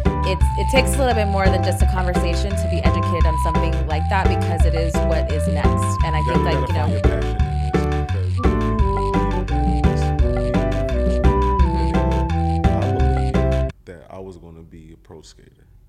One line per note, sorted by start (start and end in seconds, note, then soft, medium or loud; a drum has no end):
0.05 0.34 D2 medium
0.05 0.30 D4 medium
0.05 0.30 G4 medium
0.05 0.30 B4 medium
0.05 0.38 B5 medium
0.05 bombo low medium
0.05 bombo rim medium
0.05 high conga medium
0.05 high timbale medium
0.05 low timbale medium
0.05 short guiro medium
0.23 high timbale medium
0.23 short guiro medium
0.40 0.69 C2 medium
0.40 0.80 A5 loud
0.40 bombo low medium
0.40 high timbale medium
0.40 long guiro medium
0.75 1.03 C2 medium
0.75 1.00 E4 medium
0.75 1.00 G4 medium
0.75 1.00 C5 medium
0.75 bombo rim medium
0.75 high conga medium
0.75 high timbale medium
0.75 short guiro medium
0.93 high timbale medium
0.93 short guiro medium
1.10 1.38 E2 medium
1.10 1.45 G5 medium
1.10 high timbale medium
1.10 long guiro medium
1.45 1.73 G2 medium
1.45 1.70 E4 medium
1.45 1.70 G4 medium
1.45 1.70 C5 medium
1.45 1.78 G5 medium
1.45 bombo low medium
1.45 bombo rim medium
1.45 high conga medium
1.45 high timbale medium
1.45 low timbale medium
1.45 short guiro medium
1.63 high timbale medium
1.63 short guiro medium
1.80 2.08 C2 medium
1.80 2.17 F#5 medium
1.80 bombo low medium
1.80 high timbale medium
1.80 long guiro medium
1.98 bombo rim medium
2.15 2.44 C2 medium
2.15 2.39 E4 medium
2.15 2.40 G4 medium
2.15 2.40 C5 medium
2.15 2.49 E5 medium
2.15 bombo rim medium
2.15 high conga medium
2.15 high timbale medium
2.15 short guiro medium
2.32 high timbale medium
2.32 short guiro medium
2.49 2.78 E2 medium
2.49 2.82 E5 medium
2.49 high timbale medium
2.49 long guiro medium
2.84 3.13 G2 medium
2.84 3.09 E4 medium
2.84 3.09 G4 medium
2.84 3.10 C5 medium
2.84 3.20 C6 medium
2.84 bombo low medium
2.84 bombo rim medium
2.84 high conga medium
2.84 high timbale medium
2.84 short guiro medium
3.03 high timbale medium
3.03 short guiro medium
3.20 3.48 C2 medium
3.20 3.63 B5 medium
3.20 3.25 C6 medium
3.20 bombo low medium
3.20 high timbale medium
3.20 long guiro medium
3.55 3.83 C2 medium
3.55 3.79 E4 medium
3.55 3.79 G4 medium
3.55 3.79 C5 medium
3.55 bombo rim medium
3.55 high conga medium
3.55 high timbale medium
3.55 short guiro medium
3.72 high timbale medium
3.72 short guiro medium
3.90 4.18 E2 medium
3.90 3.96 A5 medium
3.90 high timbale medium
3.90 long guiro medium
3.95 4.23 G5 medium
4.25 4.53 G2 loud
4.25 4.49 E4 medium
4.25 4.49 G4 medium
4.25 4.49 A4 medium
4.25 4.63 G5 medium
4.25 bombo low medium
4.25 bombo rim medium
4.25 high conga medium
4.25 high timbale medium
4.25 short guiro medium
4.42 high timbale medium
4.42 short guiro medium
4.60 4.88 C2 medium
4.60 4.94 D5 medium
4.60 bombo low medium
4.60 high timbale medium
4.60 long guiro medium
4.77 bombo rim medium
4.94 5.23 C2 medium
4.94 5.19 E4 medium
4.94 5.19 G4 medium
4.94 5.19 B4 medium
4.94 5.31 E5 medium
4.94 bombo rim medium
4.94 high conga medium
4.94 high timbale medium
4.94 short guiro medium
5.12 high timbale medium
5.12 short guiro medium
5.29 5.57 E2 medium
5.29 5.64 D5 medium
5.29 high timbale medium
5.29 long guiro medium
5.47 high conga medium
5.64 5.92 G2 loud
5.64 5.89 E4 medium
5.64 5.89 G4 medium
5.64 5.89 C5 medium
5.64 6.01 C6 medium
5.64 bombo low medium
5.64 bombo rim medium
5.64 high conga medium
5.64 high timbale medium
5.64 low timbale medium
5.64 short guiro medium
5.82 high timbale medium
5.82 short guiro medium
5.99 6.27 D2 medium
5.99 6.72 B5 loud
5.99 bombo low medium
5.99 high timbale medium
5.99 long guiro medium
6.34 6.62 D2 medium
6.34 6.59 D4 medium
6.34 6.59 F#4 medium
6.34 6.59 A4 medium
6.34 bombo rim medium
6.34 high conga medium
6.34 high timbale medium
6.34 short guiro medium
6.52 high timbale medium
6.52 short guiro medium
6.69 6.97 F#2 medium
6.69 6.90 A5 medium
6.69 high timbale medium
6.69 long guiro medium
6.87 7.08 D5 medium
6.87 high conga medium
7.03 7.32 A1 loud
7.03 7.28 D4 medium
7.03 7.29 F#4 medium
7.03 7.29 A4 medium
7.03 7.22 E5 medium
7.03 bombo low medium
7.03 bombo rim medium
7.03 high conga medium
7.03 high timbale medium
7.03 short guiro medium
7.22 8.11 F#5 medium
7.22 high timbale medium
7.22 short guiro medium
7.39 7.67 D2 medium
7.39 bombo low medium
7.39 high timbale medium
7.39 long guiro medium
7.73 8.02 D2 medium
7.73 7.98 D4 medium
7.73 7.99 F#4 medium
7.73 7.99 A4 medium
7.73 bombo rim medium
7.73 high conga medium
7.73 high timbale medium
7.73 short guiro medium
7.92 high timbale medium
7.92 short guiro medium
8.09 8.37 F#2 medium
8.09 high timbale medium
8.09 long guiro medium
8.38 8.46 B3 medium
8.38 8.48 D6 medium
8.43 8.72 A1 medium
8.43 8.83 A3 medium
8.43 8.69 D4 medium
8.43 8.69 F#4 medium
8.43 8.69 A4 medium
8.43 8.81 C6 medium
8.43 bombo low medium
8.43 bombo rim medium
8.43 high conga medium
8.43 high timbale medium
8.43 low timbale medium
8.43 short guiro medium
8.61 high timbale medium
8.61 short guiro medium
8.79 9.07 G1 medium
8.79 9.33 G3 medium
8.79 9.32 B5 loud
8.79 bombo low medium
8.79 high timbale medium
8.79 long guiro medium
8.97 bombo rim medium
9.14 9.42 G1 medium
9.14 9.39 D4 medium
9.14 9.39 G4 medium
9.14 9.39 B4 medium
9.14 bombo rim medium
9.14 high conga medium
9.14 high timbale medium
9.14 short guiro medium
9.31 9.41 F#3 medium
9.31 9.38 A5 medium
9.31 high timbale medium
9.31 short guiro medium
9.48 9.77 B1 medium
9.48 9.83 D3 medium
9.48 9.83 G5 loud
9.48 high timbale medium
9.48 long guiro medium
9.67 high conga medium
9.84 10.12 D2 medium
9.84 10.18 D3 medium
9.84 10.09 D4 medium
9.84 10.09 G4 medium
9.84 10.10 B4 medium
9.84 10.18 G5 medium
9.84 bombo low medium
9.84 bombo rim medium
9.84 high conga medium
9.84 high timbale medium
9.84 low timbale medium
9.84 short guiro medium
10.01 high timbale medium
10.01 short guiro medium
10.19 10.47 G1 medium
10.19 10.57 B2 medium
10.19 10.58 D5 medium
10.19 bombo low medium
10.19 high timbale medium
10.19 long guiro medium
10.37 bombo rim medium
10.54 10.83 G1 medium
10.54 10.73 B2 medium
10.54 10.79 D4 medium
10.54 10.79 G4 medium
10.54 10.79 B4 medium
10.54 10.73 E5 medium
10.54 bombo rim medium
10.54 high conga medium
10.54 high timbale medium
10.54 short guiro medium
10.71 10.93 C3 medium
10.71 10.90 E5 medium
10.71 high timbale medium
10.71 short guiro medium
10.89 11.18 B1 medium
10.89 11.25 B2 medium
10.89 10.95 E5 medium
10.89 high timbale medium
10.89 long guiro medium
10.94 11.25 D5 medium
11.06 high conga medium
11.24 11.52 B1 medium
11.24 11.63 G3 medium
11.24 11.49 D4 medium
11.24 11.49 G4 medium
11.24 11.49 B4 medium
11.24 11.61 B5 medium
11.24 bombo low medium
11.24 bombo rim medium
11.24 high conga medium
11.24 low conga medium
11.24 high timbale medium
11.24 low timbale medium
11.24 short guiro medium
11.42 high timbale medium
11.42 short guiro medium
11.59 11.87 C2 medium
11.59 11.96 E3 medium
11.59 11.67 B5 medium
11.59 bombo low medium
11.59 high timbale medium
11.59 long guiro medium
11.66 11.95 A5 loud
11.94 12.22 C2 medium
11.94 12.31 E3 medium
11.94 12.19 E4 medium
11.94 12.19 G4 medium
11.94 12.19 C5 medium
11.94 12.32 A5 medium
11.94 bombo rim medium
11.94 high conga medium
11.94 high timbale medium
11.94 short guiro medium
12.11 high timbale medium
12.11 short guiro medium
12.29 12.57 E2 medium
12.29 12.65 E3 medium
12.29 12.64 G5 loud
12.29 high timbale medium
12.29 long guiro medium
12.64 12.92 G2 loud
12.64 12.82 E3 medium
12.64 12.89 E4 medium
12.64 12.89 G4 medium
12.64 12.89 D5 medium
12.64 12.80 G5 medium
12.64 bombo low medium
12.64 bombo rim medium
12.64 high conga medium
12.64 high timbale medium
12.64 low timbale medium
12.64 short guiro medium
12.81 13.31 C3 medium
12.81 13.30 F#5 loud
12.81 high timbale medium
12.81 short guiro medium
12.99 13.27 C2 medium
12.99 bombo low medium
12.99 high timbale medium
12.99 long guiro medium
13.17 bombo rim medium
13.34 13.62 C2 medium
13.34 13.67 C3 medium
13.34 13.59 E4 medium
13.34 13.59 G4 medium
13.34 13.59 C5 medium
13.34 13.67 E5 medium
13.34 bombo rim medium
13.34 high conga medium
13.34 high timbale medium
13.34 short guiro medium
13.52 high timbale medium
13.52 short guiro medium